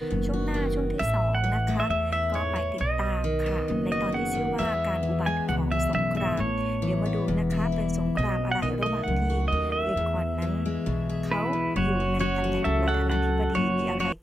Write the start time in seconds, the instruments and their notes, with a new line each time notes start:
Already playing: steel-string acoustic guitar D#3 B3
0.11 upright bass F#1, steel-string acoustic guitar F#2
0.33 steel-string acoustic guitar F#4
0.54 steel-string acoustic guitar D#3
0.99 upright bass A1, steel-string acoustic guitar A2, pedal steel guitar E5
1.35 pedal steel guitar F#5
1.44 steel-string acoustic guitar E3
1.68 steel-string acoustic guitar A3
1.80 pedal steel guitar E5
1.90 upright bass E2, steel-string acoustic guitar E2, pedal steel guitar E5
2.12 steel-string acoustic guitar E4, pedal steel guitar E5
2.34 steel-string acoustic guitar G#2, pedal steel guitar C#5
2.56 steel-string acoustic guitar A2
2.78 upright bass B1, steel-string acoustic guitar B2, pedal steel guitar D#5
3.24 steel-string acoustic guitar D#3
3.46 steel-string acoustic guitar B3
3.68 upright bass F#1, steel-string acoustic guitar F#2
3.92 steel-string acoustic guitar F#4, pedal steel guitar D#5
4.12 steel-string acoustic guitar C#3, pedal steel guitar F#5
4.35 steel-string acoustic guitar D#3
4.58 steel-string acoustic guitar E2 E3 G#3 B3 G#4, upright bass E2, pedal steel guitar E5
5.03 steel-string acoustic guitar E3
5.26 steel-string acoustic guitar G#3, pedal steel guitar G#5
5.48 upright bass C#2, steel-string acoustic guitar B2, pedal steel guitar F#5
5.71 steel-string acoustic guitar G#4, pedal steel guitar E5
5.93 upright bass B1, steel-string acoustic guitar F#2, pedal steel guitar E5
6.15 steel-string acoustic guitar G#2, pedal steel guitar E5
6.37 upright bass A1, steel-string acoustic guitar A2, pedal steel guitar C#5
6.82 steel-string acoustic guitar E3
7.06 steel-string acoustic guitar B3
7.28 upright bass E1, steel-string acoustic guitar E2
7.51 steel-string acoustic guitar E4
7.72 steel-string acoustic guitar E3
8.17 upright bass B1, steel-string acoustic guitar B2, pedal steel guitar D#5
8.52 pedal steel guitar F#5
8.62 upright bass B1, steel-string acoustic guitar D#3, pedal steel guitar D#5
8.83 steel-string acoustic guitar A3, pedal steel guitar D#5
9.04 upright bass C#2, pedal steel guitar F#5
9.08 steel-string acoustic guitar F#2
9.30 steel-string acoustic guitar F#4
9.48 pedal steel guitar D#5
9.52 upright bass D#2, steel-string acoustic guitar D#3
9.72 pedal steel guitar E5
9.96 upright bass E2, steel-string acoustic guitar E2
10.42 steel-string acoustic guitar E3
10.66 steel-string acoustic guitar G#3
10.86 upright bass B1, steel-string acoustic guitar B2
11.09 steel-string acoustic guitar G#4
11.31 pedal steel guitar E4 B4
11.53 steel-string acoustic guitar E2
11.76 upright bass F#1, steel-string acoustic guitar F#2, pedal steel guitar F#4 C#5
12.00 steel-string acoustic guitar C#4
12.19 steel-string acoustic guitar F#3 F#4, pedal steel guitar F#4 C#5
12.44 steel-string acoustic guitar A3
12.64 upright bass C#2, steel-string acoustic guitar C#3, pedal steel guitar A4 E5
12.88 steel-string acoustic guitar C#4, pedal steel guitar A4 F#5
13.10 steel-string acoustic guitar F#3, pedal steel guitar A4 F#5
13.55 upright bass F#1, steel-string acoustic guitar F#2, pedal steel guitar F#4 C#5
13.79 steel-string acoustic guitar C#4
14.00 steel-string acoustic guitar F#3 F#4, pedal steel guitar F#4 C#5